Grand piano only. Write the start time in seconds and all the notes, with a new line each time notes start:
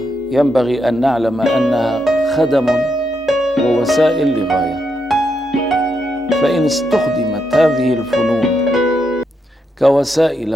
1.46 C#5
2.07 D#5
2.68 D#5
3.28 C#5
3.89 D#5
4.50 F#5
5.11 G#5
5.71 F#5
6.32 C#5
6.92 D#5
7.53 D#5
8.13 C#5
8.67 C#5
8.74 B4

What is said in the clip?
ينبغي أن نعلم أنها خدم ووسائل لغاية. فإن استخدمت هذه الفنون كوسائل